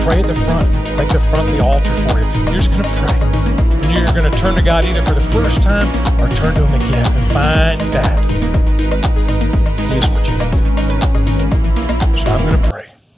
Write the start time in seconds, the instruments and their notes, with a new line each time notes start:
Already playing: string section G#3 D#4 A#4 B4, analog synth lead D#4
0.00 detuned saw bass G#1
0.11 kick, clap, closed hi-hat
0.24 synth arpeggio sound G#4, closed hi-hat, low woodblock
0.36 detuned saw bass D#1, synth arpeggio sound D#4, mid tom, open hi-hat
0.48 synth arpeggio sound A#3, closed hi-hat
0.61 synth arpeggio sound F#3, kick, closed hi-hat, low woodblock
0.73 detuned saw bass G#1, synth arpeggio sound D#3, closed hi-hat
0.85 synth arpeggio sound D#4, open hi-hat
0.98 synth arpeggio sound B4, closed hi-hat, low woodblock
1.10 analog synth lead D#4, kick, clap, closed hi-hat
1.23 detuned saw bass G#1, synth arpeggio sound G#4, closed hi-hat
1.35 synth arpeggio sound D#4, mid tom, open hi-hat, low woodblock
1.48 synth arpeggio sound A#3, closed hi-hat
1.60 detuned saw bass G#1, synth arpeggio sound G#3, kick, closed hi-hat
1.72 synth arpeggio sound D#3, closed hi-hat, low woodblock
1.85 synth arpeggio sound G#3, analog synth lead D#4, open hi-hat
1.97 detuned saw bass G#1, synth arpeggio sound G#3, closed hi-hat
2.09 kick, clap, closed hi-hat, low woodblock
2.22 synth arpeggio sound G#4, closed hi-hat
2.34 detuned saw bass D#1, synth arpeggio sound D#4, mid tom, open hi-hat
2.47 synth arpeggio sound A#3, open hi-hat, low woodblock
2.59 synth arpeggio sound F#3, analog synth lead C#4, kick, closed hi-hat
2.72 detuned saw bass G#1, synth arpeggio sound D#3, closed hi-hat
2.84 synth arpeggio sound D#4, open hi-hat, low woodblock
2.96 synth arpeggio sound B4, closed hi-hat
3.09 kick, clap, closed hi-hat
3.21 detuned saw bass G#1, synth arpeggio sound G#4, closed hi-hat, mid tom, low woodblock
3.33 synth arpeggio sound D#4, mid tom, open hi-hat
3.46 synth arpeggio sound A#3, closed hi-hat
3.58 detuned saw bass A#1, string section E3 A#3 C#4, synth arpeggio sound A#3, analog synth lead E4, kick, closed hi-hat, low woodblock
3.71 synth arpeggio sound E3, closed hi-hat
3.83 synth arpeggio sound A#3, open hi-hat
3.96 detuned saw bass A#1, synth arpeggio sound A#3, closed hi-hat, low woodblock
4.08 kick, clap, closed hi-hat
4.20 synth arpeggio sound A#4, closed hi-hat
4.33 detuned saw bass E1, synth arpeggio sound F#4, mid tom, open hi-hat, low woodblock
4.45 synth arpeggio sound A#3, closed hi-hat
4.57 synth arpeggio sound G#3, kick, closed hi-hat
4.70 detuned saw bass A#1, synth arpeggio sound E3, closed hi-hat, low woodblock
4.82 synth arpeggio sound F#4, open hi-hat
4.95 synth arpeggio sound C#5, closed hi-hat
5.07 analog synth lead D#4, kick, clap, closed hi-hat, low woodblock
5.20 detuned saw bass A#1, synth arpeggio sound A#4, closed hi-hat
5.32 synth arpeggio sound E4, mid tom, open hi-hat
5.44 synth arpeggio sound A#3, closed hi-hat, low woodblock
5.56 detuned saw bass A#1, synth arpeggio sound A#3, kick, closed hi-hat
5.69 synth arpeggio sound E3, closed hi-hat
5.81 synth arpeggio sound A#3, analog synth lead C#4, open hi-hat, low woodblock
5.94 detuned saw bass A#1, synth arpeggio sound A#3, closed hi-hat
6.06 kick, clap, closed hi-hat
6.19 synth arpeggio sound A#4, closed hi-hat, low woodblock
6.31 detuned saw bass E1, synth arpeggio sound F#4, mid tom, open hi-hat
6.43 synth arpeggio sound A#3, open hi-hat
6.56 synth arpeggio sound G#3, analog synth lead A#3, kick, closed hi-hat, reverse cymbal, low woodblock
6.68 detuned saw bass A#1, synth arpeggio sound E3, closed hi-hat
6.80 synth arpeggio sound F#4, open hi-hat
6.93 synth arpeggio sound C#5, closed hi-hat, low woodblock
7.05 kick, clap, closed hi-hat
7.18 detuned saw bass A#1, synth arpeggio sound A#4, closed hi-hat, mid tom
7.30 synth arpeggio sound E4, mid tom, open hi-hat, low woodblock
7.43 synth arpeggio sound A#3, closed hi-hat
7.55 detuned saw bass G#1, synth arpeggio sound G#3, string section G#3 D#4 A#4 B4, analog synth lead D#4, kick, closed hi-hat
7.67 synth arpeggio sound D#3, closed hi-hat
7.80 synth arpeggio sound G#3, open hi-hat, low woodblock
7.92 detuned saw bass G#1, synth arpeggio sound G#3, closed hi-hat
8.04 kick, clap, closed hi-hat
8.17 synth arpeggio sound G#4, closed hi-hat, low woodblock
8.29 detuned saw bass D#1, synth arpeggio sound D#4, mid tom, open hi-hat
8.42 synth arpeggio sound A#3, closed hi-hat
8.54 synth arpeggio sound F#3, kick, closed hi-hat, low woodblock
8.67 detuned saw bass G#1, synth arpeggio sound D#3, closed hi-hat
8.79 synth arpeggio sound D#4, open hi-hat
8.91 synth arpeggio sound B4, closed hi-hat, low woodblock
9.04 analog synth lead D#4, kick, clap, closed hi-hat
9.16 detuned saw bass G#1, synth arpeggio sound G#4, closed hi-hat
9.28 synth arpeggio sound D#4, mid tom, open hi-hat, low woodblock
9.41 synth arpeggio sound A#3, closed hi-hat
9.53 detuned saw bass G#1, synth arpeggio sound G#3, kick, closed hi-hat
9.66 synth arpeggio sound D#3, closed hi-hat, low woodblock
9.78 synth arpeggio sound G#3, analog synth lead D#4, open hi-hat
9.91 detuned saw bass G#1, synth arpeggio sound G#3, closed hi-hat
10.03 kick, clap, closed hi-hat, low woodblock
10.15 synth arpeggio sound G#4, closed hi-hat
10.28 detuned saw bass D#1, synth arpeggio sound D#4, mid tom, open hi-hat
10.40 synth arpeggio sound A#3, open hi-hat, low woodblock
10.52 synth arpeggio sound F#3, analog synth lead C#4, kick, closed hi-hat
10.65 detuned saw bass G#1, synth arpeggio sound D#3, closed hi-hat
10.77 synth arpeggio sound D#4, open hi-hat, low woodblock
10.90 synth arpeggio sound B4, closed hi-hat
11.02 kick, clap, closed hi-hat
11.15 detuned saw bass G#1, synth arpeggio sound G#4, closed hi-hat, mid tom, low woodblock
11.27 synth arpeggio sound D#4, mid tom, open hi-hat
11.39 synth arpeggio sound A#3, closed hi-hat
11.51 detuned saw bass A#1, string section E3 A#3 C#4, synth arpeggio sound A#3, analog synth lead E4, kick, closed hi-hat, low woodblock
11.64 synth arpeggio sound E3, closed hi-hat
11.76 synth arpeggio sound A#3, open hi-hat
11.89 detuned saw bass A#1, synth arpeggio sound A#3, closed hi-hat, low woodblock
12.01 kick, clap, closed hi-hat
12.14 synth arpeggio sound A#4, closed hi-hat
12.26 detuned saw bass E1, synth arpeggio sound F#4, mid tom, open hi-hat, low woodblock
12.39 synth arpeggio sound A#3, closed hi-hat
12.51 synth arpeggio sound G#3, kick, closed hi-hat
12.63 detuned saw bass A#1, synth arpeggio sound E3, closed hi-hat, low woodblock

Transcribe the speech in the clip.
pray at the front and make the front the altar for you. You're just going to pray. And you're going to turn to God either for the first time or turn to Him again and find that He is what you need. So I'm going to pray